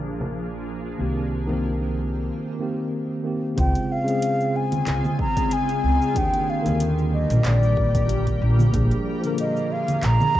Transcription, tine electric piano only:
Already playing: F3 A#3 D4 G#4 A#4
0.98 D#3 A#3 C4 G4
1.47 D#3 A#3
1.51 C4 A#4
2.59 D#3 A#3 C4 G4
3.24 D#3 A#3 C4 G4
3.56 C#3 G#3 C4 F4
4.04 C#3 G#3
4.08 C4 G#4
6.14 D#3 A#3 D4 G4
6.62 D#3 A#3
6.67 D3 A#4
8.72 F3 A#3 D4 G#4
9.20 F3 A#3
9.25 D3 A#4

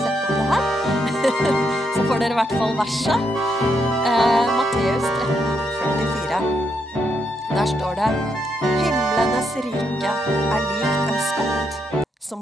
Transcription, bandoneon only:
0.02 D5 G5
0.57 G4 A#4 D#5
1.13 G4 A#4 D#5
3.34 E4 G4 C#5
3.90 E5
4.19 C#5 F#5
4.47 G4 C#5 E5
5.02 G4 A#4 D5
5.56 G4 A#4 D5
7.80 F#5
8.08 G5
8.34 A5
8.62 D5 F#5 A#5
8.90 D5 F#5 A5
9.45 F#5
10.01 A#4 D5 G5
10.56 A#5
10.83 G5 C6
11.10 D5 G5 A#5
11.67 G5

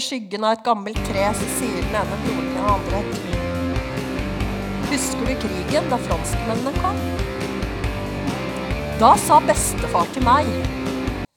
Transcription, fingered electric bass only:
0.96 G1
1.39 C2
1.82 D2
2.26 C2
2.69 G1
2.90 A#1
3.12 muted fingered electric bass stroke
3.34 F2
3.76 C2
4.19 G1
4.41 G1
4.84 C2
5.26 D2
5.69 C2
6.12 G1
6.33 A#1
6.55 muted fingered electric bass stroke
6.76 F2
7.19 C2
7.63 G1
7.84 G1
8.29 C2
8.71 D2
9.14 C2
9.57 G1
9.79 A#1
10.00 muted fingered electric bass stroke
10.22 F2
10.65 C2
11.07 G1

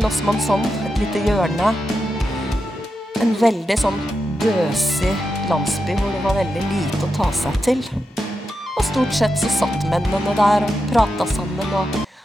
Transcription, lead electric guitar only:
0.35 A5
0.50 G5
0.67 E5
0.82 G5
0.97 E5
1.12 D5
1.28 D5
1.44 C5
1.60 A4
4.74 D5
4.90 E5
5.20 G5
5.68 G5
8.50 D6
8.66 C6
8.82 A5
8.97 G5
9.14 E5
9.44 G5
11.64 D6
11.97 C6

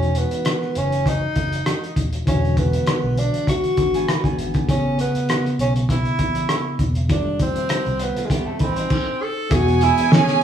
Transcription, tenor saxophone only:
Already playing: C#4
0.18 B3
0.78 C#4
1.08 D#4
2.28 C#4
2.58 B3
3.19 D4
3.49 F#4
4.70 C#4
5.01 B3
5.61 C#4
5.91 E4
7.12 D4
7.42 C4
8.02 B3
8.26 G#3
8.33 A3
8.64 C4
9.23 A4
9.53 F#4
9.83 E4
10.12 C#4

